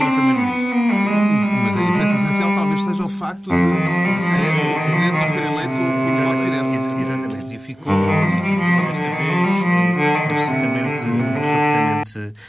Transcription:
0.01 C4
0.36 B3
0.72 A#3
0.91 G3
1.07 G#3
1.43 G3
1.77 F3
1.94 G#3
2.11 G3
3.51 F2
3.70 D#3
3.87 F3
4.05 G3
4.22 F3
4.41 D#3
4.58 D3
4.76 D#3
4.93 F3
5.13 D#3
5.29 D3
5.66 C3
7.87 G2
8.07 D#3
8.22 F3
8.43 G3
8.59 F3
8.78 D#3
8.94 D3
9.12 D#3
9.29 F3
9.44 G3
9.63 F3
9.97 D3
10.15 D#3
10.31 D3
10.49 C3
10.85 D3
11.02 A#2
11.20 C3
11.37 D3

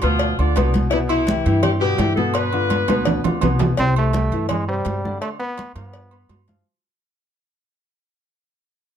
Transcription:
0.02 D2 B2 F3 B3 F4 B4, cowbell, high conga, low agogo
0.19 cowbell, high conga
0.38 D2 D3 D4 F4 D5, high conga, low agogo
0.56 C2 B2 B3 B4, cowbell, high conga, low timbale, low agogo
0.74 cowbell, high conga
0.90 B2 E3 B3 E4 B4, cowbell, high conga, low agogo
1.09 E3 E4, high conga, low agogo
1.27 E3 E4 G4, cowbell, high conga, low timbale
1.46 G2 E3 E4 G4, low agogo
1.63 G3 G4, cowbell, high conga, low conga, low agogo
1.80 B2 G3 B3 G4 B4, high conga
1.98 G2 E3 E4 G4, cowbell, high conga, low timbale, low agogo
2.16 B2 A3 B3 A4 B4, high conga
2.34 B3 B4, cowbell, high conga, low agogo
2.52 D3 D4 F4, high conga, low agogo
2.70 cowbell, high conga, low timbale, low agogo
2.88 D2 B2 B3 B4, cowbell, high conga, high timbale, low agogo
3.05 cowbell, low conga, high timbale
3.24 D2 D3 D4 F4, low conga, low timbale, low agogo
3.41 C2 B2 B3 B4, cowbell, low conga, low timbale, low agogo
3.59 cowbell, low conga, low timbale
3.77 C2 C3 C4 C5, cowbell, high conga, low agogo
3.96 A3, high conga, low agogo
4.13 G3 G4 G5, cowbell, high conga, low timbale
4.32 G2 E3 E4 E5, low agogo
4.49 G#3, cowbell, high conga, low conga, low agogo
4.68 C3 G3 C4 C5, high conga
4.85 G2, cowbell, high conga, low timbale, low agogo
5.04 D3 D4 D5, high conga
5.21 A3, cowbell, high conga, low agogo
5.39 B3 B4 B5, high conga, low agogo
5.57 cowbell, high conga, low timbale, low agogo
5.75 G2 F3 B3 F4 F5, cowbell, high conga, low agogo
5.93 cowbell, high conga
6.11 B3 B4 B5, high conga, low agogo
6.29 G2, cowbell, high conga, low timbale, low agogo
6.48 F3 F4 F5, cowbell, high conga

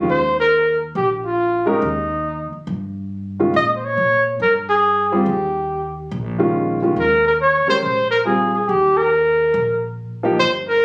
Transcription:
0.09 D#2 C5
0.40 A#4
0.95 A#1 G4
1.26 F4
1.66 G#3 C#4 D#4 G4 A#4
1.82 D#2
2.53 muted upright bass stroke
2.67 G2
3.40 D#3 G#3 C#4 F4
3.54 A#2 D#5
3.75 C5
3.85 C#5
3.98 A#2
4.40 G2 A#4
4.69 G#4
5.12 G3 C4 F4 G4 G#4
5.26 D#2
6.11 A#1
6.39 D#3 G#3 C#4 F4
6.82 D#3 G#3 C#4 F4
6.96 D#2 A#4
7.27 A#4
7.41 C#5
7.67 G#3 C#4 G4 A#4 C5, muted upright bass stroke
7.83 A#1 C5
8.11 A#4
8.25 G3 C4 F4 G#4
8.54 G#4
8.69 D#2 G4
8.97 A#4
9.54 A#1
10.23 F3 A#3 D#4 G4
10.40 G1 C5
10.68 A#4

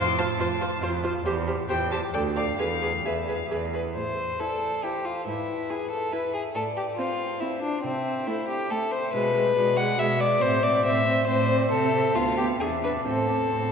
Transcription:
Already playing: F2
0.00 C6
0.18 F4 C5 A5
0.39 F2 F4 C5
0.61 F4 C5
0.82 F2 F4 C5
1.03 F4 C5
1.26 E2 G4 C5
1.47 G4 C5
1.69 E2 G4 C5 G5
1.91 G4 C5 A5
2.14 D2 A4 D5 G5
2.36 A4 D5 F5
2.58 E2 G#4 B4 F5
2.81 G#4 B4
3.05 E2 G#4 B4 E5
3.28 G#4 B4
3.36 F5
3.46 E5
3.50 E2 G#4 B4
3.56 D5
3.65 E5
3.73 G#4 B4
3.96 A2 C5
4.40 E4 A4 D5
4.83 E4 G4 C5
5.05 F4
5.26 G#2 E4 B4
5.69 E4 G#4
5.91 A4
6.12 E4 B4 E5
6.34 G#4
6.55 A2 A4 D5
6.77 G4
6.97 C4 F4 C5
7.40 C4 E4
7.62 D4
7.84 C3 C4 E5
8.27 A3 E4 C5
8.49 G4
8.70 A3 A4 E5
8.92 C5
9.13 B2 G#3 B4
9.35 G#3
9.56 B2 G#3 D5
9.77 G#3 F#5
9.98 B2 G#3 E5
10.20 G#3 D5
10.41 A2 C4 C5 E5
10.63 C4 D5
10.85 A2 C4 C5 E5
11.06 C4
11.27 A2 C4 C5 D5
11.50 C4
11.71 C3 C4 A4 E5
11.94 C4
12.15 D2 B3 F4 F5
12.37 B3 G4
12.60 E2 D4 G#4 E5
12.83 D4 B4
13.06 A2 C4 A4 C5
13.30 C4
13.53 A2 C4

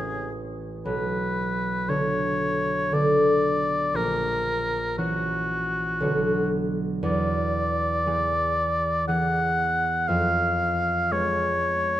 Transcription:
Already playing: A1 E3 C#4 E4 G#4
0.85 B1 B4
1.88 D3 B3 A4 C#5
2.92 D3 B3 A4 D5
3.94 A#1 A#4
4.98 E3 C#4 F#4
6.00 B1 D3 B3 F#4
7.03 E2 D5
8.06 E3 B3 G#4
9.08 E3 B3 G#4 F#5
10.08 F2 F5
11.11 G#3 B3 G#4 C#5

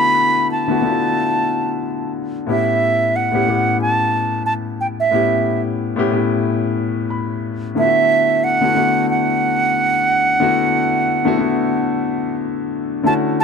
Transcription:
Already playing: D3 A3 B3 E4 F#4 B5
0.52 A5
0.67 D3 A3 B3 E4 F#4
0.82 D3 A3 B3 E4 F4
0.91 F#4
2.47 A2 B3 C#4 E4 G4 E5
3.16 F#5
3.32 A2 B3 C#4 E4 G4
3.46 A2 B3 C#4 E4 G4
3.81 A5
4.46 A5
4.81 G5
5.00 E5
5.11 A2 B3 C#4 E4 G4
5.96 A2 B3 C#4 E4 G4
6.11 A2 B3 C#4 E4 G4
7.10 B5
7.75 D3 A3 B3 E4 F4 E5
7.85 F#4
8.44 F#5
8.61 D3 A3 B3 E4 F#4
8.74 D3 A3 B3 E4 F#4
9.10 F#5
10.40 D3 A3 B3 E4 F#4
11.25 D3 A3 B3 E4 F#4
11.38 D3 A3 B3 E4 F#4
13.03 D3 A3 C#4 E4 F#4 A5
13.40 A5

